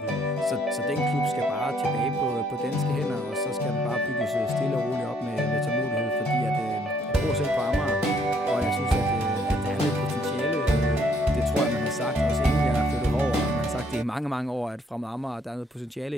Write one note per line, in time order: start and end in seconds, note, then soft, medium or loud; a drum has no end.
0.07 0.37 G2 medium
0.07 0.38 D3 medium
0.07 0.35 G3 medium
0.07 0.36 B3 medium
0.07 0.37 D4 medium
0.07 3.57 G4 medium
0.07 0.37 G4 medium
0.07 3.57 D5 medium
0.07 0.37 D5 medium
0.07 3.57 B5 medium
0.36 0.52 G3 medium
0.36 0.51 B3 medium
0.36 0.50 D4 medium
0.36 0.50 G4 medium
0.36 0.67 E5 loud
0.51 0.82 G3 soft
0.51 0.82 B3 soft
0.51 0.81 D4 medium
0.51 0.80 G4 medium
0.67 0.97 D5 medium
0.81 0.95 G3 medium
0.81 0.95 B3 medium
0.81 0.95 D4 medium
0.81 0.96 G4 medium
0.95 1.25 G2 medium
0.95 1.25 D3 medium
0.95 1.23 G3 medium
0.95 1.24 B3 medium
0.95 1.25 D4 medium
0.95 1.25 G4 loud
0.95 1.42 F#5 medium
1.24 1.40 G3 medium
1.24 1.40 B3 medium
1.24 1.39 D4 medium
1.24 1.38 G4 medium
1.39 1.70 G3 medium
1.39 1.70 B3 medium
1.39 1.69 D4 medium
1.39 1.68 G4 medium
1.39 1.56 E5 medium
1.56 1.85 F#5 loud
1.69 1.83 G3 soft
1.69 1.83 B3 medium
1.69 1.84 D4 medium
1.69 1.84 G4 medium
1.83 2.13 G2 medium
1.83 2.14 D3 medium
1.83 2.12 G3 medium
1.83 2.13 B3 medium
1.83 2.14 D4 medium
1.83 2.14 G4 medium
1.83 2.98 G5 medium
2.13 2.28 G3 medium
2.13 2.29 B3 medium
2.13 2.28 D4 medium
2.13 2.27 G4 medium
2.28 2.59 G3 soft
2.28 2.58 B3 soft
2.28 2.57 D4 medium
2.28 2.56 G4 medium
2.58 2.71 G3 medium
2.58 2.72 B3 medium
2.58 2.72 D4 medium
2.58 2.73 G4 medium
2.72 3.02 G2 medium
2.72 3.02 D3 loud
2.72 3.00 G3 loud
2.72 3.00 B3 loud
2.72 3.01 D4 medium
2.72 3.02 G4 loud
3.01 3.16 G3 medium
3.01 3.16 B3 medium
3.01 3.15 D4 medium
3.01 3.14 G4 medium
3.16 3.46 G3 medium
3.16 3.46 B3 medium
3.16 3.45 D4 medium
3.16 3.43 G4 medium
3.33 3.90 D5 medium
3.45 3.60 G3 soft
3.45 3.60 B3 medium
3.45 3.60 D4 medium
3.45 3.60 G4 medium
3.59 3.90 D3 medium
3.59 3.88 F#3 medium
3.59 3.89 A3 medium
3.59 3.90 D4 medium
3.59 7.10 F#4 medium
3.59 3.90 F#4 medium
3.59 7.10 D5 medium
3.59 7.10 A5 loud
3.89 4.04 F#3 medium
3.89 4.04 A3 medium
3.89 4.03 D4 medium
3.89 4.02 F#4 medium
3.89 4.21 D5 medium
4.03 4.35 A3 soft
4.03 4.34 D4 medium
4.03 4.32 F#4 medium
4.21 5.38 E5 medium
4.33 4.48 A3 medium
4.33 4.48 D4 medium
4.33 4.48 F#4 medium
4.48 4.78 D3 medium
4.48 4.76 F#3 medium
4.48 4.77 A3 medium
4.48 4.77 D4 medium
4.48 4.78 F#4 medium
4.77 4.92 F#3 medium
4.77 4.93 A3 medium
4.77 4.92 D4 medium
4.77 4.91 F#4 medium
4.92 5.22 A3 medium
4.92 5.21 D4 medium
4.92 5.20 F#4 medium
5.21 5.36 A3 soft
5.21 5.37 D4 medium
5.21 5.37 F#4 medium
5.36 5.66 D3 medium
5.36 5.64 F#3 medium
5.36 5.65 A3 medium
5.36 5.66 D4 medium
5.36 5.67 F#4 medium
5.36 5.66 D5 medium
5.66 5.81 F#3 medium
5.66 5.81 A3 medium
5.66 5.81 D4 medium
5.66 5.80 F#4 medium
5.66 5.96 D5 medium
5.81 6.12 A3 soft
5.81 6.11 D4 medium
5.81 6.10 F#4 medium
5.97 6.26 D5 medium
6.11 6.25 A3 soft
6.11 6.25 D4 medium
6.11 6.26 F#4 medium
6.25 6.55 D3 medium
6.25 6.53 F#3 medium
6.25 6.54 A3 medium
6.25 6.55 D4 medium
6.25 6.56 F#4 medium
6.25 6.86 F#5 medium
6.55 6.70 F#3 medium
6.55 6.70 A3 medium
6.55 6.69 D4 medium
6.55 6.68 F#4 medium
6.69 7.00 A3 soft
6.69 6.98 D4 medium
6.69 6.97 F#4 medium
6.86 7.14 D5 medium
6.98 7.15 A3 medium
6.98 7.14 D4 soft
6.98 7.14 F#4 medium
7.13 8.87 G1 medium
7.13 7.43 G2 medium
7.13 8.87 G2 medium
7.13 7.40 G2 loud
7.13 7.44 D3 medium
7.13 10.64 G3 medium
7.13 7.42 G3 medium
7.13 10.64 B3 medium
7.13 7.43 B3 medium
7.13 10.64 D4 medium
7.13 7.43 D4 loud
7.13 7.43 D4 medium
7.13 10.65 G4 medium
7.13 7.44 G4 medium
7.13 10.64 B4 medium
7.13 10.64 D5 medium
7.13 12.42 D5 medium
7.13 7.44 D5 loud
7.13 10.65 B5 medium
7.13 kick loud
7.13 ride loud
7.13 tambourine loud
7.30 7.88 G4 medium
7.30 tambourine soft
7.43 7.58 G3 medium
7.43 7.58 B3 medium
7.43 7.72 D4 medium
7.43 7.57 D4 medium
7.43 7.57 G4 medium
7.43 7.73 E5 medium
7.43 ride medium
7.58 7.89 G3 soft
7.58 7.87 B3 soft
7.58 7.87 D4 soft
7.58 7.86 G4 medium
7.58 tambourine medium
7.73 7.99 G2 medium
7.73 8.01 D4 medium
7.73 8.01 D5 medium
7.73 kick medium
7.73 ride medium
7.87 8.02 G3 soft
7.87 8.02 B3 medium
7.87 8.02 D4 soft
7.87 8.02 G4 medium
7.87 8.46 D5 medium
7.87 tambourine soft
8.02 8.32 G2 medium
8.02 8.32 D3 medium
8.02 8.30 G3 medium
8.02 8.31 B3 medium
8.02 8.31 D4 medium
8.02 8.32 D4 medium
8.02 8.33 G4 medium
8.02 8.48 F#5 medium
8.02 snare loud
8.02 ride loud
8.02 tambourine loud
8.17 8.76 G4 medium
8.31 8.46 G3 medium
8.31 8.46 B3 medium
8.31 8.60 D4 medium
8.31 8.45 D4 medium
8.31 8.44 G4 medium
8.31 ride medium
8.46 8.76 G3 medium
8.46 8.76 B3 medium
8.46 8.75 D4 medium
8.46 8.74 G4 medium
8.46 8.76 B4 medium
8.46 8.61 E5 loud
8.46 tambourine medium
8.61 8.87 G2 medium
8.61 8.90 D4 medium
8.61 8.91 F#5 loud
8.61 ride medium
8.75 8.90 G3 medium
8.75 8.90 B3 medium
8.75 8.90 D4 medium
8.75 8.90 G4 medium
8.75 9.35 D5 medium
8.90 10.64 G1 medium
8.90 9.20 G2 medium
8.90 9.42 G2 loud
8.90 10.64 G2 medium
8.90 9.20 D3 medium
8.90 9.19 G3 medium
8.90 9.19 B3 medium
8.90 9.21 D4 medium
8.90 9.20 D4 medium
8.90 9.21 G4 loud
8.90 10.05 G5 loud
8.90 kick loud
8.90 ride medium
8.90 tambourine loud
9.06 9.65 G4 medium
9.06 tambourine soft
9.20 9.35 G3 medium
9.20 9.34 B3 medium
9.20 9.49 D4 medium
9.20 9.34 D4 medium
9.20 9.33 G4 medium
9.20 ride medium
9.34 9.65 G3 soft
9.34 9.65 B3 medium
9.34 9.64 D4 medium
9.34 9.63 G4 medium
9.34 tambourine medium
9.50 10.51 G2 loud
9.50 9.79 D4 medium
9.50 kick medium
9.50 ride medium
9.64 9.78 G3 medium
9.64 9.79 B3 medium
9.64 9.79 D4 medium
9.64 9.79 G4 medium
9.64 10.23 D5 medium
9.64 tambourine soft
9.79 10.09 G2 loud
9.79 10.09 D3 medium
9.79 10.07 G3 loud
9.79 10.08 B3 loud
9.79 10.09 D4 loud
9.79 10.08 D4 medium
9.79 10.09 G4 loud
9.79 snare loud
9.79 ride medium
9.79 tambourine loud
9.95 10.53 G4 medium
10.08 10.23 G3 medium
10.08 10.23 B3 medium
10.08 10.37 D4 medium
10.08 10.23 D4 medium
10.08 10.21 G4 medium
10.08 ride medium
10.23 10.54 G3 soft
10.23 10.54 B3 medium
10.23 10.52 D4 medium
10.23 10.51 G4 medium
10.23 10.68 B4 medium
10.23 tambourine medium
10.39 10.66 D4 medium
10.39 10.67 D5 medium
10.39 ride medium
10.53 10.67 G3 medium
10.53 10.68 B3 medium
10.53 10.68 D4 medium
10.53 10.68 G4 medium
10.53 10.67 D5 medium
10.67 10.93 D2 loud
10.67 12.42 D2 medium
10.67 10.97 D3 medium
10.67 12.42 D3 medium
10.67 10.96 F#3 medium
10.67 14.04 F#3 medium
10.67 14.04 A3 medium
10.67 10.97 A3 medium
10.67 10.96 D4 loud
10.67 14.04 D4 medium
10.67 10.98 D4 medium
10.67 14.04 F#4 medium
10.67 10.98 F#4 medium
10.67 14.04 A4 medium
10.67 10.96 D5 medium
10.67 13.92 D5 medium
10.67 14.04 A5 loud
10.67 kick loud
10.67 ride medium
10.67 tambourine loud
10.82 11.42 F#4 medium
10.97 11.12 F#3 medium
10.97 11.13 A3 medium
10.97 11.26 D4 medium
10.97 11.12 D4 medium
10.97 11.11 F#4 medium
10.97 11.55 E5 loud
10.97 ride medium
11.12 11.43 A3 medium
11.12 11.42 D4 medium
11.12 11.41 F#4 medium
11.12 tambourine medium
11.27 11.52 D2 medium
11.27 11.55 D4 medium
11.27 kick medium
11.27 ride medium
11.42 11.57 A3 soft
11.42 11.57 D4 medium
11.42 11.57 F#4 medium
11.42 12.00 D5 medium
11.42 tambourine soft
11.56 11.86 D3 medium
11.56 11.85 F#3 medium
11.56 11.86 A3 medium
11.56 11.85 D4 medium
11.56 11.86 D4 medium
11.56 11.87 F#4 medium
11.56 12.15 D5 medium
11.56 snare loud
11.56 ride loud
11.56 tambourine loud
11.71 12.31 F#4 medium
11.86 12.01 F#3 medium
11.86 12.01 A3 medium
11.86 12.14 D4 medium
11.86 12.01 D4 medium
11.86 11.99 F#4 medium
11.86 ride medium
12.01 12.32 A3 soft
12.01 12.31 D4 medium
12.01 12.29 F#4 medium
12.01 12.29 A4 medium
12.01 tambourine medium
12.15 12.41 D2 medium
12.15 12.43 D4 medium
12.15 12.44 E5 loud
12.15 ride medium
12.30 12.44 A3 medium
12.30 12.45 D4 medium
12.30 12.44 F#4 medium
12.30 12.89 D5 medium
12.44 12.96 D2 loud
12.44 14.04 D2 medium
12.44 12.74 D3 medium
12.44 14.04 D3 medium
12.44 12.73 F#3 medium
12.44 12.75 A3 medium
12.44 12.73 D4 medium
12.44 12.75 D4 medium
12.44 12.75 F#4 medium
12.44 14.04 D5 medium
12.44 13.59 F#5 loud
12.44 kick loud
12.44 ride loud
12.44 tambourine loud
12.59 13.19 F#4 medium
12.74 12.90 F#3 medium
12.74 12.90 A3 medium
12.74 13.03 D4 medium
12.74 12.89 D4 medium
12.74 12.88 F#4 medium
12.74 ride medium
12.74 tambourine soft
12.89 13.20 A3 soft
12.89 13.19 D4 medium
12.89 13.17 F#4 medium
12.89 tambourine medium
13.04 14.04 D2 medium
13.04 13.32 D4 medium
13.04 kick medium
13.04 ride medium
13.19 13.34 A3 medium
13.19 13.34 D4 medium
13.19 13.34 F#4 medium
13.19 13.78 D5 medium
13.33 13.64 D3 loud
13.33 13.62 F#3 loud
13.33 13.63 A3 loud
13.33 13.62 D4 medium
13.33 13.64 D4 loud
13.33 13.65 F#4 loud
13.33 snare loud
13.33 ride medium
13.33 tambourine loud
13.48 14.04 F#4 medium
13.63 13.78 F#3 medium
13.63 13.79 A3 medium
13.63 13.92 D4 medium
13.63 13.78 D4 medium
13.63 13.77 F#4 medium
13.63 13.92 F#5 medium
13.63 ride medium
13.78 14.04 A3 medium
13.78 14.04 D4 medium
13.78 14.04 F#4 medium
13.78 14.04 A4 medium
13.78 tambourine medium
13.93 14.04 D4 medium
13.93 14.04 D5 medium
13.93 ride medium
13.93 tambourine soft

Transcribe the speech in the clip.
Mm. Så, så den klub skal bare tilbage på, på danske hænder, og så skal den bare bygges øh, stille og roligt op med, med tålmodighed, fordi at, øh, jeg bor selv på Amager, og jeg synes, at, øh, at der er noget potentiale øh, det tror jeg, man har sagt, også inden jeg flyttede herover. Man har sagt det i mange, mange år, at fra Amager, der er noget potentiale